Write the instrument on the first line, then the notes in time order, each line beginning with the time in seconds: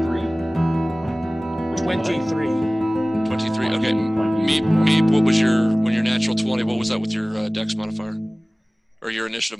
steel-string acoustic guitar
Already playing: E2 G3 B3
0.05 E4
0.20 B3
0.39 G3
0.55 E2 E4
0.74 B3
0.90 E4
1.08 B3
1.23 G3
1.42 E4
1.58 B3
1.76 G3
1.93 A2 E4
2.12 C4
2.27 E4
2.46 C4
2.62 A3
2.81 E4
2.95 C4
3.14 A3
3.30 A2 E4
3.48 C4
3.63 E4
3.82 C4
3.98 A3
4.16 E4
4.32 C4
4.51 A3
4.63 A2 E3
4.70 A3 C4
4.77 E4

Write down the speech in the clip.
three. 23. 23. 20, okay. M- 20, Meep, 20. Meep, what was your when your natural 20? What was that with your uh, Dex modifier, or your initiative